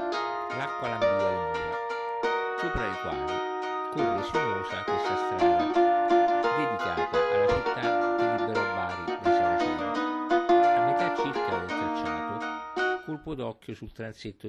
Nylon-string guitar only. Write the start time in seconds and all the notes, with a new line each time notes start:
Already playing: F4
0.12 G#4
1.01 D5
2.23 A#4
3.12 F#4
3.99 F4
4.18 F4
4.35 A#4
4.88 G#4
5.05 F#4
5.41 F4
5.59 D#4
5.70 F#4
5.76 F4
6.10 F4
6.28 F4
6.44 A#4
6.97 G#4
7.14 B4
7.49 A#4
7.66 A#4
7.83 F4
8.18 F4
8.38 F4
8.55 A#4
9.07 F#4
9.25 F4
9.60 D#4
9.78 D4
9.96 D#4
10.31 F4
10.49 F4
11.18 A#4
11.35 G#4
11.52 A#4
11.71 D#4
12.76 F#4